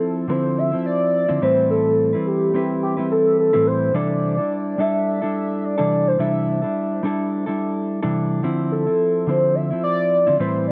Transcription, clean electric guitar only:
Already playing: F3 C4 E4
0.28 D3 F3 C4 E4
0.72 F3 C4 E4
1.28 D3 F3 C4 E4
1.41 A2 E3 G3 C4 E4 B4
2.13 G3 C4 E4 B4
2.53 G3 C4 E4 B4
2.97 G3 C4 E4 B4
3.53 A2 E3 G3 C4 E4 B4
3.94 C3 E3 G3 D4 E4 A4
4.37 G3 D4 E4 A4
4.78 G3 D4 E4 A4
5.22 G3 D4 E4 A4
5.78 C3 E3 G3 D4 E4 A4
6.19 C3 E3 G3 D4 E4 A4
6.62 G3 D4 E4 A4
7.03 G3 D4 E4 A4
7.46 G3 D4 E4 A4
8.02 C3 E3 G3 D4 E4 A4
8.43 D3 F3 C4 E4
8.87 F3 C4 E4
9.27 D3 F3 C4 E4
9.71 F3 C4 E4
10.27 D3 F3 C4 E4
10.39 A2 E3 G3 C4 E4 B4

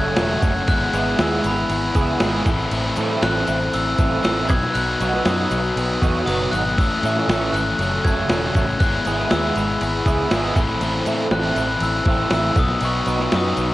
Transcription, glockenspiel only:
Already playing: G#6
0.68 F#6
1.21 E6
1.47 B5
3.22 F#6
3.74 E6
4.24 E6
4.49 G#6
4.74 F#6
5.19 E6
5.25 D#6
6.26 D#6
6.51 F#6
6.78 E6
7.53 F#6
8.04 G#6
8.79 F#6
9.31 E6
9.57 B5
11.32 F#6
11.83 E6
12.34 E6
12.59 D#6
12.85 C#6
13.35 D#6

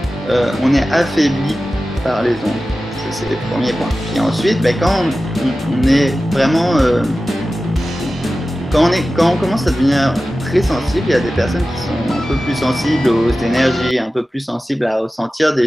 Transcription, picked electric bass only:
0.04 G1
0.29 G1
0.54 G1
0.77 G1
1.02 G1
1.26 G1
1.49 G1
1.73 G1
1.97 A1
2.22 A1
2.47 A1
2.69 A1
2.95 A1
3.19 A1
3.43 A1
3.67 A1
3.91 A1
4.17 A1
4.28 A1
4.40 C2
4.52 A1
4.76 A1
4.87 D#2
5.12 A1
5.25 A1
5.36 D2
5.60 A1
5.71 A1
5.84 D#2
5.95 A1
6.07 A1
6.19 A1
6.31 G1
6.44 A1
6.56 A1
6.68 A1
6.80 E2
6.93 A1
7.04 A1
7.16 A1
7.28 G2
7.39 A1
7.52 A1
7.63 A1
7.76 F1
8.01 F1
8.12 F1
8.25 G1
8.37 F1
8.61 F1
8.72 B1
8.97 F1
9.10 F1
9.22 A1
9.45 F1
9.57 F1
9.68 B1
9.81 F1
9.94 F1
10.05 F1
10.17 D2
10.29 F1
10.41 F1
10.53 F1
10.64 D2
10.88 G1
11.00 A1
11.12 F1
11.24 D2
11.36 G1
11.47 F1
11.60 E1
11.85 E1
12.09 E1
12.32 E1
12.57 E1
12.81 E1
13.05 E1
13.30 F1
13.54 F1
13.79 F1

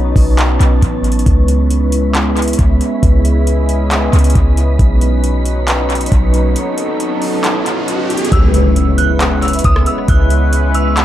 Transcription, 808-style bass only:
Already playing: B1
0.16 B1
0.60 B1
0.83 A1
1.26 C#2
2.59 C#2
3.03 C#2
4.13 C#2
4.36 C#2
4.79 B1
6.12 B1
8.32 C#2
9.65 C#2
10.09 C#2

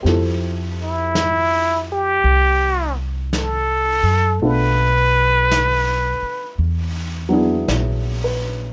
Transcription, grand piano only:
0.03 C4 E4 G4
0.07 F3 A4
4.42 A3 B3 D4 F4 A4
7.29 F#3 B3 D4 E4
7.33 G#4
7.69 C#5
8.24 B4

